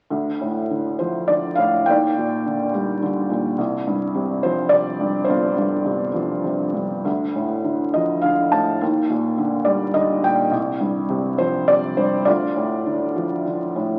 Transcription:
0.10 D2
0.41 A2
0.70 D3
0.99 F3 C5
1.28 D3 D5
1.55 A2 F5
1.86 D#2 G5
1.90 D5
2.17 A#2
2.46 D3
2.74 G3
3.02 D3
3.30 A#2
3.58 C2
3.87 G2
4.15 C3
4.43 F3 C5
4.69 C3 D5
5.01 G2
5.24 G1 C5
5.30 F4
5.57 G2
5.85 C3
6.14 F3
6.44 C3
6.74 G2
7.05 D2
7.35 A2
7.64 D3
7.94 F3 D#5
8.22 D3 F5
8.52 A2 A5
8.81 D#2
9.10 A#2
9.38 D3
9.65 G3 D5
9.94 D3 D#5
10.23 A#2 G5
10.51 C2
10.80 G2
11.09 C3
11.38 F3 C5
11.68 C3 D5
11.97 G2 C5
12.25 D2 F4 D5
12.56 A2
12.86 D3
13.16 F3
13.46 D3
13.76 A2

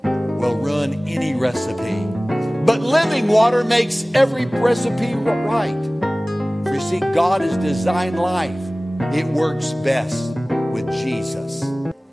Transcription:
0.04 G#2 D#3 C4 D#4 G4
0.29 D#4
0.42 A#4
1.17 C4
1.54 F#2 F#3 E4 A4
1.78 E4
1.91 G#2
2.15 A2
2.29 B2 D#3 A3 C#4 F#4
2.54 C#4
2.67 C#3
2.91 D#3
3.03 E3 G#3 D#4 F#4
3.29 F#4
3.41 F#4
4.15 C#3
4.39 B2
4.52 A#2 F3 G#3 C4 G#4
4.77 C4
4.90 C3
5.13 C#3
5.26 D#3 A#3 C#4 F4
5.51 F4
5.65 G4
6.02 G#2 D#3 C4 A#4
6.27 G#4
6.40 C4
6.66 G4
6.78 F4
7.02 G4
7.40 E4
7.51 F#2 F#3 A#3
7.89 F#4
8.13 E4
9.00 B2 D#3 A#3 D#4 F#4
9.38 F#4
9.63 D#4
10.12 A#2
10.36 B2
10.50 C3 E3 A#3 E4 G4
10.88 G4
11.12 E4
11.62 C#3
11.85 E3

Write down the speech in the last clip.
will ruin any recipe. But living water makes every recipe right. For you see, God has designed life, it works best with Jesus.